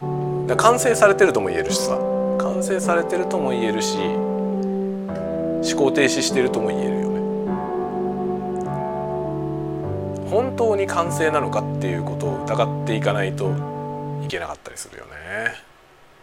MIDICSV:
0, 0, Header, 1, 3, 480
1, 0, Start_track
1, 0, Key_signature, 1, "major"
1, 0, Tempo, 1156069
1, 209, Time_signature, 4, 2, 24, 8
1, 1177, Tempo, 1127820
1, 2137, Tempo, 1185771
1, 4057, Tempo, 1209677
1, 5830, End_track
2, 0, Start_track
2, 0, Title_t, "French horn"
2, 0, Program_c, 0, 60
2, 0, Note_on_c, 0, 66, 65
2, 204, Note_off_c, 0, 66, 0
2, 207, Note_on_c, 0, 67, 67
2, 699, Note_on_c, 0, 72, 72
2, 705, Note_off_c, 0, 67, 0
2, 1027, Note_on_c, 0, 74, 51
2, 1033, Note_off_c, 0, 72, 0
2, 1066, Note_on_c, 0, 72, 55
2, 1072, Note_off_c, 0, 74, 0
2, 1102, Note_on_c, 0, 71, 56
2, 1108, Note_off_c, 0, 72, 0
2, 1146, Note_on_c, 0, 72, 57
2, 1152, Note_off_c, 0, 71, 0
2, 1182, Note_on_c, 0, 69, 82
2, 1188, Note_off_c, 0, 72, 0
2, 1900, Note_on_c, 0, 67, 63
2, 1906, Note_off_c, 0, 69, 0
2, 2054, Note_off_c, 0, 67, 0
2, 2141, Note_on_c, 0, 64, 66
2, 2626, Note_on_c, 0, 69, 67
2, 2632, Note_off_c, 0, 64, 0
2, 3100, Note_on_c, 0, 66, 75
2, 3106, Note_off_c, 0, 69, 0
2, 3817, Note_on_c, 0, 64, 55
2, 3823, Note_off_c, 0, 66, 0
2, 4055, Note_off_c, 0, 64, 0
2, 4057, Note_on_c, 0, 62, 56
2, 5722, Note_off_c, 0, 62, 0
2, 5830, End_track
3, 0, Start_track
3, 0, Title_t, "Harp"
3, 0, Program_c, 1, 46
3, 0, Note_on_c, 1, 35, 46
3, 0, Note_on_c, 1, 50, 34
3, 0, Note_on_c, 1, 59, 32
3, 0, Note_on_c, 1, 62, 37
3, 209, Note_on_c, 1, 40, 46
3, 227, Note_off_c, 1, 50, 0
3, 228, Note_off_c, 1, 35, 0
3, 228, Note_off_c, 1, 59, 0
3, 229, Note_off_c, 1, 62, 0
3, 700, Note_on_c, 1, 55, 35
3, 702, Note_on_c, 1, 60, 40
3, 1170, Note_off_c, 1, 55, 0
3, 1173, Note_off_c, 1, 60, 0
3, 1175, Note_on_c, 1, 55, 35
3, 1178, Note_on_c, 1, 60, 37
3, 1650, Note_off_c, 1, 55, 0
3, 1653, Note_off_c, 1, 60, 0
3, 1655, Note_on_c, 1, 55, 32
3, 1658, Note_on_c, 1, 60, 36
3, 1845, Note_off_c, 1, 40, 0
3, 2133, Note_on_c, 1, 40, 41
3, 2623, Note_off_c, 1, 55, 0
3, 2624, Note_off_c, 1, 60, 0
3, 2626, Note_on_c, 1, 55, 36
3, 2630, Note_on_c, 1, 60, 36
3, 3094, Note_off_c, 1, 55, 0
3, 3098, Note_on_c, 1, 38, 46
3, 3100, Note_on_c, 1, 55, 29
3, 3102, Note_on_c, 1, 59, 33
3, 3104, Note_on_c, 1, 62, 29
3, 3115, Note_off_c, 1, 40, 0
3, 3118, Note_off_c, 1, 60, 0
3, 3571, Note_off_c, 1, 38, 0
3, 3575, Note_on_c, 1, 38, 38
3, 3576, Note_off_c, 1, 62, 0
3, 3578, Note_on_c, 1, 50, 28
3, 3579, Note_on_c, 1, 57, 29
3, 3582, Note_on_c, 1, 62, 32
3, 3595, Note_off_c, 1, 55, 0
3, 3597, Note_off_c, 1, 59, 0
3, 4056, Note_on_c, 1, 43, 40
3, 4077, Note_off_c, 1, 38, 0
3, 4078, Note_off_c, 1, 50, 0
3, 4079, Note_off_c, 1, 57, 0
3, 4538, Note_off_c, 1, 62, 0
3, 4538, Note_on_c, 1, 50, 33
3, 4540, Note_on_c, 1, 59, 34
3, 4542, Note_on_c, 1, 62, 35
3, 5008, Note_off_c, 1, 50, 0
3, 5010, Note_off_c, 1, 59, 0
3, 5011, Note_off_c, 1, 62, 0
3, 5013, Note_on_c, 1, 50, 32
3, 5013, Note_on_c, 1, 59, 28
3, 5017, Note_on_c, 1, 62, 33
3, 5488, Note_off_c, 1, 50, 0
3, 5489, Note_on_c, 1, 50, 32
3, 5493, Note_off_c, 1, 59, 0
3, 5495, Note_off_c, 1, 62, 0
3, 5498, Note_on_c, 1, 59, 29
3, 5508, Note_on_c, 1, 62, 34
3, 5603, Note_off_c, 1, 43, 0
3, 5830, Note_off_c, 1, 50, 0
3, 5830, Note_off_c, 1, 59, 0
3, 5830, Note_off_c, 1, 62, 0
3, 5830, End_track
0, 0, End_of_file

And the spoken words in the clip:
だ完成されてるとも言えるしさ。完成されてるとも言えるし思考停止してるとも言えるよね。本当に完成なのかっていうことを疑っていかないといけなかったりするよね。